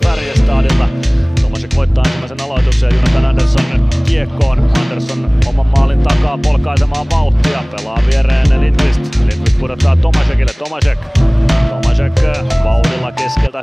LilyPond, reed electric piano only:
\new Staff \with { instrumentName = "Reed electric piano" } { \time 4/4 \key a \minor \tempo 4 = 89 r8 <c a b e'>2.~ <c a b e'>8~ | <c a b e'>8 <c a b e'>2~ <c a b e'>16 <c a b e'>4~ <c a b e'>16 | r8 <d a c' f'>2.~ <d a c' f'>8~ | <d a c' f'>8 <d a c' f'>2~ <d a c' f'>16 r4 r16 |
r8 <b, c a e'>2.~ <b, c a e'>8 | }